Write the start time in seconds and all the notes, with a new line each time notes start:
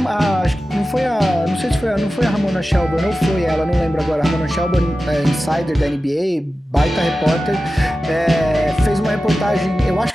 Already playing: G2 D3 B3 D4 A4 G5
0.19 G2 G3 B3 D4 A4 A5, snare
0.44 D2 A3 D4 E4 A4, kick, snare
0.58 F#4
0.69 D3 F#3 A3 D4 A4 F#5, snare
0.94 A3 D4 A4, snare
1.20 F#2 D3 F#3 A3 D4 F#4 A4 F#5, snare
1.45 A3 D4 A4, snare
1.59 snare
1.70 D2 F#3 A3 D4 A4 E5, kick, snare
1.96 D2 A3 D4 A4 D5, snare
2.09 snare
2.21 D2 D3 F#3 A3 D4 A4 D5, snare
2.34 snare
2.46 D2 A3 D4 F#4 A4, snare
2.71 C#2 C#3 E3 A3 C#4 E4 A4 C#5 E5 G5, kick, snare
2.97 A3 C#4 A4 F#5, snare
3.10 snare
3.21 C#2 C#3 E3 A3 C#4 E4 A4 C#5, snare
3.42 F#5
3.48 A3 C#4 E4 A4 C#5 E5 G5, snare
3.73 C#2 E3 A3 C#4 E4 A4 C#5, kick, snare
3.97 C#2 A3 C#4 E4 A4, snare
4.23 C#2 C#3 E3 A3 C#4 E4 A4 C#5 E5 A5, snare
4.48 A3 C#4 A4 D6, snare
4.73 B1 B2 F#3 C#4 D4 F#4 B4, kick, snare
4.99 C#4 D4 F#4 D5, snare
5.12 snare
5.23 D2 B2 F#3 C#4 D4 F#4 B4, snare
5.49 F#3 C#4 D4 F#4 C#5, snare
5.75 kick, crash
6.74 D2 D3 F#3 A3 D4 F#4 A4 D5, kick, snare, crash
6.80 A5
7.01 A3 D4 F#4 D5 F#5, snare
7.26 D2 D3 F#3 A3 D4 F#4 A4 E5 F#5, snare
7.51 A3 D4 F#4 G5, snare
7.65 snare
7.77 D2 F#3 A3 D4 F#4 A4 D5 F#5, kick, snare
8.03 F#3 D4 F#4 A4 D5 E5, snare
8.28 D2 D3 F#3 A3 D4 F#4 A4 D5, snare
8.41 A1
8.53 A3 D4 F#4 D5 F#5, snare
8.66 snare
8.78 D2 D3 F#3 A3 D4 F#4 A4 D5 F#5, kick, snare
9.03 A3 D4 F#4 D5, snare
9.28 D2 D3 F#3 A3 D4 F#4 A4 D5, snare
9.48 C#5
9.54 A3 D4 F#4 D5, snare
9.79 D2 F#3 A3 D4 F#4 A4 C#5, kick, snare
10.04 F#3 A3 D4 F#4 A4 D5, snare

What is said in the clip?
uma, que não foi a, não sei se foi a, não foi a Ramona Shelburne ou foi ela, não lembro agora. A Ramona Shelburne, é, insider da NBA, baita repórter, é, fez uma reportagem, eu acho